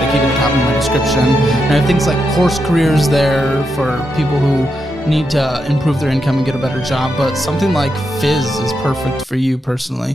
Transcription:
Already playing: C#2 C#3 A3 C#4 C#5
0.08 A5
0.32 E4 G5
0.60 A5
0.84 A3 A4 G5 A5
1.11 A5
1.34 G5
1.59 F#3 F#4 F#5 A5
1.83 G3 C#4 G4 G5
2.08 A5
2.32 B3 G5
2.59 A5
2.83 D2 D3 G3 A3 G4 F#5 G5
3.10 A5
3.35 F#5
3.59 A5
3.84 F#3 B3 F#4 F#5
4.11 A5
4.37 A3 F#5
4.65 A5
4.87 E3 G3 E4 E5 F#5
5.11 C3 C5 A5
5.16 C4
5.38 D3 F#3 D4 D5 F#5
5.65 C3 C4 C5 A5
5.90 G1 G2 B2 B3 D4 B4 G5
6.19 B5
6.43 D6
6.68 F#3 F#4 F#5 G6
6.94 B3 B4 B5 D6
7.19 C4 C5 B5 C6
7.43 A3 A4 G5 A5
7.68 B3 B4 B5
7.93 A3 B3 A4 A5 D6
8.19 G6
8.42 C4 D6
8.69 B5
8.92 C2 C3 G3 G4 E5 G5
9.15 G5

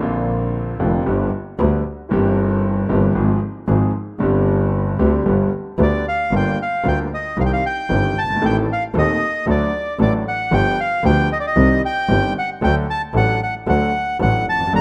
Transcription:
0.00 A#1 A#2 D3 A#3 C4 F4
0.79 F1 F2 D3 A#3 C4 F4
1.06 G1 G2 D3 G3 B3 G4
1.58 D2 D3 G3 B3 G4
2.09 G1 G2 E3 A#3 C4 G4
2.89 G1 G2 E3 A#3 C4 G4
3.15 G#1 G#2 F3 G#3 C4 G#4
3.67 G#1 G#2 F3 G#3 C4 G#4
4.19 G1 G2 D3 G3 C4 G4
4.99 D2 D3 G3 C4 G4
5.25 G1 G2 D3 G3 B3 G4
5.78 D2 D3 G3 B3 G4
5.82 D5
6.08 F5
6.31 G1 G2 D3 G3 A#3 F4
6.36 G5
6.62 F5
6.84 D2 D3 G3 A#3 F4
6.88 G5
7.14 D#5
7.37 C2 C3 D#3 G3 C4 G4 F5
7.46 G5
7.53 F5
7.66 G5
7.90 G1 G2 D#3 G3 C4 G4
8.17 G1 A5
8.23 F#1
8.30 G1
8.36 G#1
8.42 A1 A2 D#3 A3 C4 A4
8.46 G5
8.73 F5
8.94 D#1 D#2 D#3 A3 C4 A4
8.98 D#5
9.46 D2 D3 F#3 A3 D4 A4 D5
9.99 A1 A2 F#3 A3 D4 A4 D5
10.28 F#5
10.51 G1 G2 F3 B3 D4 G4 G5
10.81 F5
11.03 D2 D3 F3 B3 D4 G4 G5
11.32 D#5
11.40 D5
11.47 D#5
11.56 C2 C3 D#3 G3 C4 G4
11.86 G5
12.08 G1 G2 D#3 G3 C4 G4
12.39 F#5
12.62 D2 D3 F#3 A3 D4 A4 G5
12.90 A5
13.13 A1 A2 F#3 A3 D4 A4 F#5
13.43 F#5
13.67 D2 D3 F#3 A3 D4 A4 F#5
14.19 A1 A2 F#3 A3 D4 A4 F#5
14.46 F1 A5
14.54 E2
14.60 F2
14.67 F#2
14.72 G1 G2 G3 A#3 D4 A4
14.76 A#5

